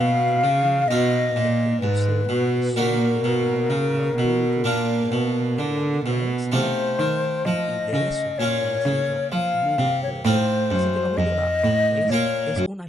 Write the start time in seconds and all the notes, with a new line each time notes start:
Already playing: B2 F5
0.43 C#3
0.88 B2 D#4 F4 D#5
1.35 A#2
1.81 G#2 B4
2.28 B2
2.75 A#2 A#3 D#4 F#4 A#4
3.22 B2
3.69 C#3
4.16 B2
4.63 A#2 A#3 D4 F4
5.11 B2
5.58 D3
6.05 B2
6.52 C3 A3 D#4 F4 C5
6.99 D#3
7.45 F3 D#5
7.92 C#3
8.38 A#2 A#3 C#4 F4 C#5
8.85 C#3
9.32 F3 F5
9.78 C3
10.03 C#5
10.24 A2 C4 D#4 F4 C5
10.70 F#2
11.17 F2 D#5
11.63 A2
12.09 A#2 A#3 F4 A#4 C#5
12.56 F#2